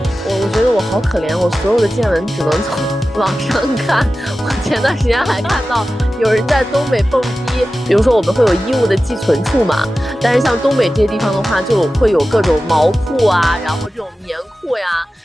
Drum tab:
CC |x---------------|----------------|----------------|----------------|
HH |xxoxxxoxxxoxxxox|xxoxxxoxxxoxxxox|xxoxxxoxxxoxxxox|xxoxxxoxxxoxxxox|
CP |----x-------x---|----x-----x-x---|----x-------x---|----x-----x-x---|
BD |o---o---o---o---|o---o---o---o---|o---o---o---o---|o---o---o---o---|

CC |----------------|----------------|----------------|
HH |xxoxxxoxxxoxxxox|xxoxxxoxxxoxxxox|xxoxxxoxxxoxxxox|
CP |----x-------x---|----x-----x-x---|----x-------x---|
BD |o---o---o---o---|o---o---o---o---|o---o---o---o---|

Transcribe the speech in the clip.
我我觉得我好可怜，我所有的见闻只能从网上看。我前段时间还看到有人在东北蹦迪，比如说我们会有衣物的寄存处嘛，但是像东北这些地方的话，就会有各种毛裤啊，然后这种棉裤呀，